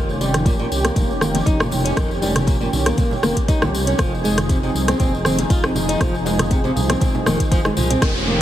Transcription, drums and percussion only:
0.09 tambourine soft
0.21 tambourine medium
0.34 cross-stick medium
0.34 closed hi-hat medium
0.34 tambourine soft
0.34 high conga medium
0.46 kick loud
0.46 closed hi-hat soft
0.46 tambourine medium
0.59 tambourine soft
0.72 tambourine medium
0.85 cross-stick medium
0.85 closed hi-hat medium
0.85 tambourine soft
0.85 low bongo medium
0.96 kick loud
0.96 closed hi-hat soft
0.96 tambourine medium
0.96 low bongo medium
0.96 low conga loud
1.11 tambourine soft
1.21 cross-stick medium
1.21 tambourine medium
1.21 high conga loud
1.35 closed hi-hat medium
1.35 tambourine soft
1.35 low bongo medium
1.35 high conga medium
1.46 kick loud
1.46 closed hi-hat soft
1.46 tambourine soft
1.60 cross-stick medium
1.60 tambourine soft
1.72 tambourine loud
1.72 high conga medium
1.72 low conga loud
1.85 closed hi-hat medium
1.85 tambourine soft
1.97 kick loud
1.97 cross-stick medium
1.97 closed hi-hat soft
1.97 mid tom medium
1.97 tambourine soft
1.97 low bongo medium
2.11 tambourine soft
2.22 tambourine medium
2.22 high bongo medium
2.36 cross-stick medium
2.36 closed hi-hat soft
2.36 tambourine soft
2.36 high conga medium
2.36 low conga medium
2.47 kick loud
2.47 closed hi-hat soft
2.47 tambourine soft
2.61 tambourine soft
2.73 tambourine medium
2.73 low conga medium
2.86 cross-stick medium
2.86 closed hi-hat medium
2.86 low bongo medium
2.97 kick loud
2.97 closed hi-hat soft
2.97 tambourine soft
2.97 high conga medium
2.97 low conga loud
3.11 tambourine soft
3.11 low conga loud
3.23 cross-stick medium
3.23 tambourine medium
3.23 low bongo medium
3.23 high conga medium
3.37 kick medium
3.37 closed hi-hat medium
3.37 tambourine soft
3.48 kick loud
3.48 closed hi-hat soft
3.48 tambourine soft
3.62 cross-stick medium
3.62 tambourine soft
3.62 high bongo medium
3.62 high conga loud
3.74 tambourine medium
3.74 high conga medium
3.87 closed hi-hat medium
3.87 tambourine soft
3.98 kick loud
3.98 cross-stick medium
3.98 closed hi-hat soft
3.98 mid tom medium
3.98 tambourine soft
3.98 low bongo medium
4.14 tambourine soft
4.25 tambourine medium
4.38 cross-stick medium
4.38 closed hi-hat medium
4.38 tambourine soft
4.38 high conga medium
4.49 kick loud
4.49 closed hi-hat soft
4.49 tambourine medium
4.64 tambourine soft
4.76 tambourine medium
4.88 cross-stick medium
4.88 closed hi-hat medium
4.88 tambourine soft
4.88 low bongo medium
5.00 kick loud
5.00 closed hi-hat soft
5.00 tambourine medium
5.00 low bongo medium
5.00 low conga loud
5.15 tambourine soft
5.25 cross-stick medium
5.25 tambourine medium
5.25 high conga loud
5.39 closed hi-hat medium
5.39 tambourine soft
5.39 low bongo medium
5.39 high conga medium
5.50 kick loud
5.50 closed hi-hat soft
5.50 tambourine soft
5.64 cross-stick medium
5.64 tambourine soft
5.75 tambourine medium
5.75 high conga medium
5.75 low conga loud
5.89 closed hi-hat medium
5.89 tambourine soft
6.01 kick loud
6.01 cross-stick medium
6.01 closed hi-hat soft
6.01 mid tom medium
6.01 tambourine soft
6.01 low bongo medium
6.15 tambourine soft
6.26 tambourine medium
6.26 high bongo medium
6.38 cross-stick medium
6.38 closed hi-hat medium
6.38 tambourine soft
6.38 high conga medium
6.38 low conga medium
6.51 kick loud
6.51 closed hi-hat soft
6.51 tambourine soft
6.65 tambourine soft
6.76 tambourine medium
6.76 low conga medium
6.89 cross-stick medium
6.89 closed hi-hat medium
6.89 tambourine soft
6.89 low bongo medium
7.01 kick loud
7.01 closed hi-hat soft
7.01 high tom medium
7.01 tambourine medium
7.01 high conga medium
7.01 low conga loud
7.15 high tom medium
7.15 tambourine soft
7.15 low conga loud
7.26 cross-stick medium
7.26 mid tom medium
7.26 tambourine medium
7.26 low bongo medium
7.26 high conga loud
7.40 kick medium
7.40 closed hi-hat medium
7.40 mid tom medium
7.40 tambourine soft
7.51 kick loud
7.51 closed hi-hat soft
7.51 mid tom medium
7.51 tambourine soft
7.51 high conga medium
7.65 cross-stick medium
7.65 mid tom medium
7.65 tambourine soft
7.65 high bongo medium
7.65 high conga loud
7.77 mid tom loud
7.77 tambourine medium
7.77 high conga medium
7.91 closed hi-hat medium
7.91 mid tom medium
7.91 tambourine soft
8.02 kick loud
8.02 cross-stick medium
8.02 closed hi-hat soft
8.02 low bongo medium

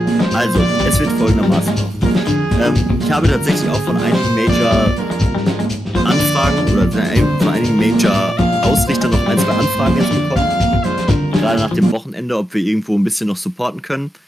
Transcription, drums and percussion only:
0.07 open hi-hat medium
0.07 high conga medium
0.07 low conga medium
0.07 shekere soft
0.20 snare medium
0.20 closed hi-hat medium
0.31 closed hi-hat medium
0.31 shekere medium
0.55 kick medium
0.55 closed hi-hat medium
0.55 high conga loud
0.55 shekere soft
0.68 closed hi-hat medium
0.68 high conga medium
0.79 kick medium
0.79 snare soft
0.79 closed hi-hat medium
0.79 high conga medium
0.79 shekere loud
0.93 kick medium
1.04 closed hi-hat medium
1.04 high conga medium
1.04 low conga medium
1.04 shekere soft
1.18 closed hi-hat medium
1.18 high conga medium
1.27 kick loud
1.27 closed hi-hat medium
1.27 shekere medium
1.42 snare soft
1.52 snare medium
1.52 closed hi-hat medium
1.52 shekere soft
1.66 snare soft
1.66 closed hi-hat medium
1.66 high conga medium
1.66 low conga medium
1.76 closed hi-hat medium
1.76 shekere loud
2.01 kick medium
2.01 open hi-hat medium
2.01 high conga medium
2.01 low conga medium
2.01 shekere soft
2.14 snare medium
2.14 closed hi-hat medium
2.25 snare soft
2.25 closed hi-hat medium
2.25 shekere medium
2.51 kick medium
2.51 snare soft
2.51 closed hi-hat medium
2.51 high conga loud
2.51 shekere soft
2.65 closed hi-hat medium
2.75 kick medium
2.75 closed hi-hat medium
2.75 high conga medium
2.75 shekere medium
2.89 kick medium
3.00 closed hi-hat medium
3.00 high conga medium
3.00 low conga medium
3.00 shekere soft
3.14 closed hi-hat medium
3.24 kick loud
3.24 closed hi-hat medium
3.24 shekere medium
3.48 snare medium
3.48 closed hi-hat medium
3.48 shekere soft
3.62 snare soft
3.62 closed hi-hat medium
3.62 high conga medium
3.62 low conga medium
3.74 closed hi-hat medium
3.74 shekere loud
3.88 high conga medium
3.98 open hi-hat medium
3.98 high conga medium
3.98 low conga medium
3.98 shekere soft
4.12 snare medium
4.12 closed hi-hat medium
4.23 closed hi-hat medium
4.23 shekere medium
4.47 kick medium
4.47 closed hi-hat medium
4.47 high conga loud
4.47 shekere soft
4.61 snare soft
4.61 closed hi-hat medium
4.71 kick medium
4.71 closed hi-hat medium
4.71 high conga medium
4.71 shekere medium
4.86 kick medium
4.96 closed hi-hat soft
4.96 low conga medium
4.96 shekere soft
5.11 closed hi-hat medium
5.20 kick medium
5.20 closed hi-hat medium
5.20 shekere medium
5.37 snare soft
5.45 snare medium
5.45 closed hi-hat medium
5.45 shekere soft
5.60 closed hi-hat medium
5.60 high conga medium
5.60 low conga medium
5.70 closed hi-hat medium
5.70 shekere medium
5.85 snare soft
5.95 kick medium
5.95 open hi-hat medium
5.95 high conga medium
5.95 low conga medium
5.95 shekere soft
6.08 snare medium
6.08 closed hi-hat medium
6.19 closed hi-hat medium
6.19 shekere medium
6.43 kick medium
6.43 snare soft
6.43 closed hi-hat medium
6.43 high conga loud
6.43 shekere soft
6.57 closed hi-hat medium
6.67 kick medium
6.67 closed hi-hat medium
6.67 high conga medium
6.67 shekere medium
6.81 kick medium
6.91 closed hi-hat medium
6.91 high conga medium
6.91 low conga medium
6.91 shekere soft
7.04 closed hi-hat medium
7.04 high conga medium
7.15 kick loud
7.15 closed hi-hat medium
7.15 shekere medium
7.40 snare medium
7.40 closed hi-hat medium
7.40 shekere soft
7.54 closed hi-hat medium
7.54 high conga medium
7.64 closed hi-hat medium
7.64 shekere medium
7.79 snare soft
7.79 high conga medium
7.89 open hi-hat medium
7.89 high conga medium
7.89 low conga medium
7.89 shekere soft
8.03 snare medium
8.03 closed hi-hat medium
8.13 closed hi-hat medium
8.13 shekere medium
8.38 kick medium
8.38 snare soft
8.38 closed hi-hat soft
8.38 high conga loud
8.38 shekere soft
8.52 closed hi-hat soft
8.63 kick medium
8.63 closed hi-hat medium
8.63 high conga medium
8.63 shekere medium
8.77 kick medium
8.87 snare soft
8.87 closed hi-hat medium
8.87 high conga medium
8.87 low conga medium
8.87 shekere soft
9.03 closed hi-hat medium
9.11 kick medium
9.11 closed hi-hat medium
9.11 shekere medium
9.27 snare soft
9.37 snare medium
9.37 closed hi-hat medium
9.37 shekere soft
9.51 closed hi-hat medium
9.51 high conga medium
9.61 closed hi-hat medium
9.61 shekere loud
9.77 high conga medium
9.86 kick medium
9.86 open hi-hat medium
9.86 high conga medium
9.86 low conga medium
9.86 shekere soft
10.00 snare medium
10.00 closed hi-hat medium
10.11 snare soft
10.11 closed hi-hat medium
10.11 shekere medium
10.36 kick medium
10.36 closed hi-hat medium
10.36 high conga loud
10.36 shekere soft
10.50 closed hi-hat medium
10.60 kick medium
10.60 closed hi-hat medium
10.60 high conga medium
10.60 shekere medium
10.73 kick medium
10.84 closed hi-hat medium
10.84 low conga medium
10.84 shekere soft
10.98 snare soft
10.98 closed hi-hat medium
11.08 kick loud
11.08 snare soft
11.08 closed hi-hat medium
11.08 shekere medium
11.34 snare medium
11.34 closed hi-hat medium
11.34 shekere soft
11.48 snare soft
11.48 closed hi-hat medium
11.48 high conga medium
11.57 closed hi-hat medium
11.57 shekere medium
11.82 open hi-hat medium
11.82 high conga medium
11.82 low conga medium
11.82 shekere soft

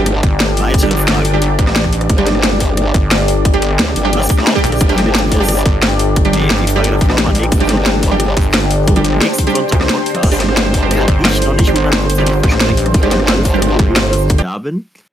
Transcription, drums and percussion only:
0.06 cross-stick medium
0.06 closed hi-hat loud
0.23 kick loud
0.23 closed hi-hat medium
0.40 snare loud
0.40 closed hi-hat medium
0.57 open hi-hat medium
0.74 kick loud
0.74 closed hi-hat medium
0.82 closed hi-hat soft
0.91 closed hi-hat medium
0.99 cross-stick soft
1.08 snare loud
1.08 closed hi-hat medium
1.25 open hi-hat medium
1.42 closed hi-hat loud
1.59 kick loud
1.59 closed hi-hat medium
1.67 cross-stick medium
1.67 snare soft
1.76 snare loud
1.76 closed hi-hat medium
1.84 kick medium
1.84 cross-stick soft
1.93 open hi-hat medium
2.01 cross-stick soft
2.01 closed hi-hat soft
2.09 kick loud
2.09 closed hi-hat medium
2.18 closed hi-hat soft
2.26 snare soft
2.26 closed hi-hat medium
2.35 cross-stick soft
2.43 snare loud
2.43 closed hi-hat medium
2.60 kick medium
2.60 open hi-hat medium
2.77 cross-stick soft
2.77 closed hi-hat medium
2.94 kick loud
2.94 closed hi-hat medium
3.11 snare loud
3.11 closed hi-hat medium
3.28 open hi-hat medium
3.45 kick loud
3.45 closed hi-hat medium
3.54 closed hi-hat soft
3.62 closed hi-hat medium
3.71 cross-stick soft
3.79 snare loud
3.79 closed hi-hat medium
3.96 open hi-hat medium
4.13 closed hi-hat medium
4.30 kick loud
4.30 closed hi-hat medium
4.38 cross-stick medium
4.38 snare soft
4.47 snare loud
4.47 closed hi-hat medium
4.55 kick medium
4.55 cross-stick soft
4.64 open hi-hat medium
4.72 cross-stick soft
4.72 closed hi-hat soft
4.81 kick loud
4.81 closed hi-hat medium
4.89 closed hi-hat soft
4.98 snare soft
4.98 closed hi-hat medium
5.06 cross-stick soft
5.15 snare loud
5.15 closed hi-hat medium
5.32 kick medium
5.32 open hi-hat medium
5.49 cross-stick soft
5.49 closed hi-hat medium
5.66 kick loud
5.66 closed hi-hat medium
5.82 snare loud
5.82 closed hi-hat medium
5.99 open hi-hat medium
6.16 kick loud
6.16 closed hi-hat loud
6.25 closed hi-hat soft
6.33 closed hi-hat medium
6.42 cross-stick soft
6.50 snare loud
6.50 closed hi-hat loud
6.67 open hi-hat medium
6.84 closed hi-hat medium
7.01 kick loud
7.01 closed hi-hat medium
7.10 cross-stick medium
7.10 snare soft
7.18 snare loud
7.18 closed hi-hat medium
7.26 kick medium
7.26 cross-stick soft
7.35 open hi-hat medium
7.43 cross-stick soft
7.43 closed hi-hat soft
7.52 kick loud
7.52 closed hi-hat medium
7.60 closed hi-hat soft
7.69 snare soft
7.69 closed hi-hat medium
7.77 cross-stick soft
7.86 snare loud
7.86 closed hi-hat loud
8.03 kick medium
8.03 open hi-hat medium
8.20 cross-stick soft
8.20 closed hi-hat medium
8.37 kick loud
8.37 closed hi-hat medium
8.54 snare loud
8.54 closed hi-hat medium
8.71 open hi-hat medium
8.88 kick loud
8.88 closed hi-hat medium
8.96 closed hi-hat soft
9.04 closed hi-hat medium
9.13 cross-stick soft
9.21 snare loud
9.21 closed hi-hat loud
9.38 kick medium
9.38 open hi-hat medium
9.47 closed hi-hat soft
9.55 closed hi-hat loud
9.72 kick loud
9.72 closed hi-hat medium
9.81 cross-stick medium
9.81 snare soft
9.89 snare loud
9.89 closed hi-hat medium
9.98 cross-stick soft
10.06 open hi-hat medium
10.15 cross-stick soft
10.15 closed hi-hat soft
10.23 kick loud
10.23 closed hi-hat loud
10.23 crash medium
10.32 closed hi-hat soft
10.40 snare soft
10.40 closed hi-hat medium
10.49 cross-stick soft
10.57 snare loud
10.57 closed hi-hat loud
10.74 kick medium
10.74 open hi-hat medium
10.91 cross-stick medium
10.91 closed hi-hat loud
11.08 kick loud
11.08 closed hi-hat medium
11.25 snare loud
11.25 closed hi-hat loud
11.42 open hi-hat medium
11.59 kick loud
11.59 closed hi-hat medium
11.67 closed hi-hat soft
11.76 closed hi-hat medium
11.84 cross-stick soft
11.93 snare loud
11.93 closed hi-hat loud
12.10 open hi-hat medium
12.27 closed hi-hat medium
12.43 kick loud
12.43 closed hi-hat medium
12.52 cross-stick medium
12.52 snare soft
12.60 snare loud
12.60 closed hi-hat medium
12.69 kick medium
12.69 cross-stick soft
12.77 open hi-hat medium
12.86 cross-stick soft
12.86 closed hi-hat soft
12.94 kick loud
12.94 closed hi-hat medium
13.03 closed hi-hat soft
13.11 snare soft
13.11 closed hi-hat medium
13.20 cross-stick soft
13.28 snare loud
13.28 closed hi-hat medium
13.45 kick medium
13.45 open hi-hat medium
13.62 cross-stick soft
13.62 closed hi-hat medium
13.79 kick loud
13.79 closed hi-hat medium
13.96 snare loud
13.96 closed hi-hat medium
14.13 open hi-hat medium
14.30 kick loud
14.30 closed hi-hat medium
14.38 closed hi-hat soft

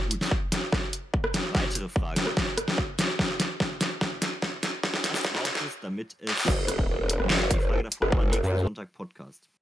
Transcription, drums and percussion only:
0.11 closed hi-hat medium
0.21 snare soft
0.31 kick medium
0.52 snare medium
0.52 closed hi-hat medium
0.72 kick loud
0.72 cross-stick soft
0.72 snare soft
0.93 closed hi-hat medium
1.14 kick loud
1.24 cross-stick medium
1.34 snare medium
1.34 closed hi-hat medium
1.55 kick medium
1.55 snare medium
1.75 closed hi-hat medium
1.96 kick loud
2.16 snare medium
2.16 closed hi-hat medium
2.27 cross-stick medium
2.37 kick loud
2.37 snare medium
2.58 cross-stick medium
2.58 closed hi-hat medium
2.68 snare medium
2.78 kick loud
2.99 snare medium
2.99 closed hi-hat medium
3.19 kick loud
3.19 snare medium
3.40 snare medium
3.40 closed hi-hat medium
3.60 kick loud
3.60 snare medium
3.81 snare medium
3.81 closed hi-hat medium
4.01 kick loud
4.01 snare medium
4.22 snare medium
4.22 closed hi-hat medium
4.42 kick loud
4.42 snare medium
4.63 snare medium
4.63 closed hi-hat medium
4.83 kick loud
4.83 snare medium
4.94 snare medium
5.04 snare loud
5.04 closed hi-hat medium
5.14 snare medium
5.25 kick loud
5.25 snare loud
5.35 snare medium
5.45 snare loud
5.45 closed hi-hat medium
5.55 snare medium
6.27 snare medium
6.38 snare medium
6.48 kick loud
6.48 crash loud
6.68 cross-stick medium
6.68 closed hi-hat medium
6.79 kick medium
7.09 closed hi-hat medium
7.20 cross-stick medium
7.30 snare loud
7.30 clap medium
7.51 kick loud
7.51 closed hi-hat medium
7.92 closed hi-hat medium
8.02 cross-stick medium
8.12 kick loud
8.33 cross-stick medium
8.33 closed hi-hat medium

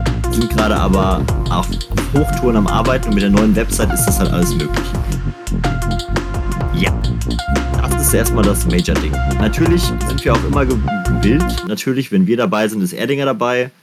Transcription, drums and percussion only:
0.06 snare medium
0.06 closed hi-hat soft
0.06 mid tom medium
0.06 tambourine soft
0.24 closed hi-hat medium
0.33 tambourine soft
0.41 closed hi-hat soft
0.41 tambourine medium
0.59 snare loud
0.59 closed hi-hat medium
0.76 kick medium
0.76 closed hi-hat soft
0.93 closed hi-hat medium
1.02 kick medium
1.11 closed hi-hat soft
1.20 mid tom medium
1.28 kick loud
1.28 closed hi-hat medium
1.46 mid tom medium
1.46 tambourine soft
1.63 closed hi-hat medium
1.72 tambourine soft
1.81 tambourine medium
1.98 snare loud
1.98 closed hi-hat medium
2.07 mid tom soft
2.16 kick medium
2.16 closed hi-hat soft
2.16 mid tom medium
2.33 closed hi-hat medium
2.68 closed hi-hat medium
2.85 snare medium
2.85 closed hi-hat soft
2.85 mid tom medium
2.85 tambourine soft
3.03 closed hi-hat medium
3.12 tambourine soft
3.20 tambourine medium
3.38 snare loud
3.38 closed hi-hat medium
3.55 closed hi-hat soft
3.72 closed hi-hat medium
3.82 kick medium
3.99 mid tom medium
4.07 kick loud
4.07 closed hi-hat medium
4.25 mid tom medium
4.25 tambourine soft
4.42 closed hi-hat medium
4.51 tambourine soft
4.60 tambourine medium
4.77 snare loud
4.77 closed hi-hat medium
4.86 mid tom soft
4.95 kick medium
4.95 closed hi-hat soft
4.95 mid tom medium
5.12 closed hi-hat medium
5.47 closed hi-hat medium
5.64 snare medium
5.64 closed hi-hat soft
5.64 mid tom medium
5.64 tambourine soft
5.82 closed hi-hat medium
5.91 tambourine soft
5.99 tambourine medium
6.17 snare loud
6.17 closed hi-hat medium
6.34 kick medium
6.34 closed hi-hat soft
6.52 closed hi-hat medium
6.61 kick medium
6.86 kick loud
6.86 closed hi-hat medium
6.86 mid tom medium
7.04 mid tom medium
7.04 tambourine soft
7.21 closed hi-hat medium
7.31 tambourine soft
7.39 tambourine medium
7.56 snare loud
7.56 closed hi-hat medium
7.65 mid tom soft
7.74 kick medium
7.74 closed hi-hat soft
7.74 mid tom medium
7.91 closed hi-hat medium
8.26 closed hi-hat medium
8.44 snare medium
8.44 closed hi-hat soft
8.44 mid tom medium
8.44 tambourine soft
8.61 closed hi-hat medium
8.70 tambourine soft
8.78 tambourine medium
8.96 snare loud
8.96 closed hi-hat medium
9.14 closed hi-hat soft
9.31 closed hi-hat medium
9.40 kick medium
9.57 mid tom medium
9.66 kick loud
9.66 closed hi-hat medium
9.83 mid tom medium
9.83 tambourine soft
10.01 closed hi-hat medium
10.10 tambourine soft
10.18 tambourine medium
10.35 snare loud
10.45 mid tom soft
10.53 kick medium
10.53 closed hi-hat soft
10.53 mid tom medium
10.70 closed hi-hat medium
11.05 closed hi-hat medium
11.23 closed hi-hat soft
11.23 mid tom medium
11.23 tambourine soft
11.40 closed hi-hat medium
11.49 tambourine soft
11.58 closed hi-hat soft
11.58 tambourine medium

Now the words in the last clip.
sind gerade aber auf, auf Hochtouren am Arbeiten und mit der neuen Website ist das halt alles möglich. Ja, das ist erstmal das Major-Ding. Natürlich sind wir auch immer gewillt. Natürlich, wenn wir dabei sind, ist Erdinger dabei.